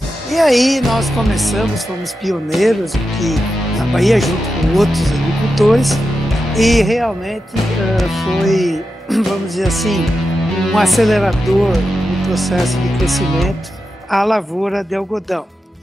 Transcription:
0.83 C#1 C#2, snare, crash
1.25 G#1 G#2, kick
1.68 crash
2.52 snare, crash
2.94 A1 A2, kick
3.37 G#1 G#2, kick, crash
3.79 B1 B2
4.20 C#1 C#2, snare, crash
4.62 E1 E2, kick
5.04 C#1 C#2, kick, crash
5.89 snare, crash
6.31 D#1 D#2, kick
6.73 kick, crash
7.56 A1 A2, snare, crash
7.98 E2 E3, kick
8.40 crash
9.24 snare, crash
9.65 E2 E3, kick
10.07 E2 E3, kick, crash
10.49 F#2 F#3
10.91 A1 A2, snare, crash
11.33 B1 B2, kick
11.75 F#1 F#2, kick, crash
12.58 B1 B2, snare, crash
13.00 C#2 C#3, kick
13.42 kick, crash

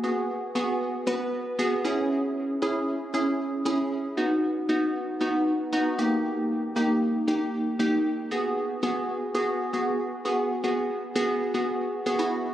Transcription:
0.03 B3 F#4 G#4
0.55 B3 F#4 G#4
1.07 B3 F#4 B4
1.59 B3 F#4 G#4
1.84 C#4 E4 G#4
2.62 C#4 E4 G#4
3.14 C#4 E4 G#4
3.65 C#4 E4 G#4
4.17 B3 D#4 F#4
4.69 B3 D#4 F#4
5.21 B3 D#4 F#4
5.72 B3 D#4 F#4
5.98 A#3 D#4 G4
6.76 A#3 D#4 G4
7.28 A#3 D#4 G4
7.79 A#3 D#4 G4
8.31 B3 F#4 G#4
8.83 B3 F#4 G#4
9.35 B3 F#4 G#4
9.73 B3 F#4 G#4
10.25 B3 F#4 G#4
10.64 B3 F#4 G#4
11.15 B3 F#4 G#4
11.54 B3 F#4 G#4
12.06 B3 F#4 G#4
12.19 B3 E4 F#4

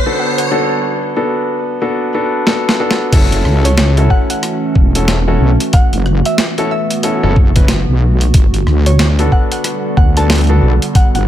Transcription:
Already playing: D3 G3 B3 F#4, riser
0.06 B3 D4 F#4 A4
0.20 F#5
0.38 F#5, closed hi-hat
0.51 B3 D4 F#4 A4
1.16 B3 D4 F#4 A4
1.82 B3 D4 F#4 A4
2.14 B3 D4 F#4 A4
2.47 B3 D4 F#4 A4, snare
2.69 snare
2.80 B3 D4 F#4 A4
2.91 snare
3.12 F#1 E3 A3 C#4 E4 F#4 A4, kick, closed hi-hat, crash
3.32 closed hi-hat
3.45 C#2, cross-stick
3.65 C#5, closed hi-hat
3.78 C#5, snare, closed hi-hat
3.97 C#4 E4 F#4 A4, closed hi-hat
4.10 F#5, kick
4.30 F#5, closed hi-hat
4.43 cross-stick, closed hi-hat
4.75 E1, kick
4.95 C#4 E4 F#4 A4, closed hi-hat
5.08 snare, closed hi-hat
5.28 C#4 E4 F#4 A4
5.40 B1
5.60 closed hi-hat
5.73 B3 F#5, kick, closed hi-hat
5.93 F#1, closed hi-hat
6.06 cross-stick
6.25 E5, closed hi-hat
6.38 snare, closed hi-hat
6.58 C#4 E4 F#4 A4, closed hi-hat
6.71 E5
6.91 closed hi-hat
7.03 C#4 E4 F#4 A4, closed hi-hat
7.23 F#1 C#4 E4 F#4 A4
7.36 kick
7.56 C#4 E4 F#4 B4, kick, closed hi-hat
7.68 snare, closed hi-hat
7.88 B1
8.21 closed hi-hat
8.34 G1 D3 G3 B3, kick, closed hi-hat
8.54 closed hi-hat
8.66 D2, cross-stick
8.86 C#5, closed hi-hat
8.99 C#5, snare, closed hi-hat
9.19 B3 D4 F#4 A4, closed hi-hat
9.32 F#5, kick
9.52 F#5, closed hi-hat
9.64 cross-stick, closed hi-hat
9.97 D2 F#5, kick
10.17 B3 D4 F#4 A4 A5, closed hi-hat
10.30 snare, closed hi-hat
10.33 closed hi-hat
10.35 closed hi-hat
10.38 closed hi-hat
10.41 closed hi-hat
10.44 closed hi-hat
10.47 B3 D4 F#4 A4, closed hi-hat
10.62 B1
10.82 closed hi-hat
10.95 F#5, kick, closed hi-hat
11.14 G1 F#5, closed hi-hat

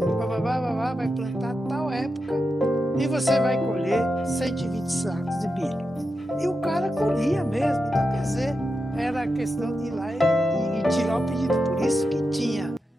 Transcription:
0.02 C5
0.06 A2 A4
0.38 E3
0.68 C4
1.02 C3
1.35 G3
1.65 C4
1.97 G2
2.28 D3 G4 A#4
2.61 A#3 G4 C5
2.94 C3
3.27 G3 C5 E5
3.61 E4
3.91 F2 C5 F5
4.28 C3
4.60 F3
4.93 C3
5.27 G5
5.44 F5
5.62 A3 D5
5.96 G2
6.29 D3 C5 E5
6.63 G3 C5 E5
6.97 D2 A4 D5
7.01 E5
7.09 A#4 D5
7.31 A2
7.61 D3 D5 F5
7.93 C2 E5 G5
8.26 G2
8.59 C3
8.93 G2
9.25 D3
9.58 A#3
9.91 G2
10.20 E3 C5 E5
10.54 G3
10.84 F2 A4 D5
11.16 C3
11.48 A3 A4 C5
11.79 G2 G4 A#4
12.11 D3
12.44 A#3

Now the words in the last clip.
bababá, babá, vai plantar tal época e você vai colher 120 sacos de milho. E o cara colhia mesmo, então quer dizer, era questão de ir lá e, e, e tirar o pedido. Por isso que tinha